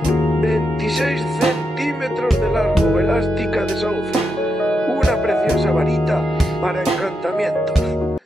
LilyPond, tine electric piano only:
\new Staff \with { instrumentName = "Tine electric piano" } { \time 6/8 \key ees \minor \tempo 4. = 44 << { r2 r16 <ges' bes'>16 <bes' des''>16 ees''16~ | ees''16 r4. <a' des''>16 <ces'' ees''>8 <des'' fes''>16 <ees'' ges''>16~ | <ees'' ges''>16 r4. r16 ees''16 <bes' des''>16 <ges' bes'>16 <ees' ges'>16 | } \\ { <ees des' f' ges' aes'>2. | <ges fes' aes' a' ces''>2. | <ees des' f' ges' aes'>2. | } >> }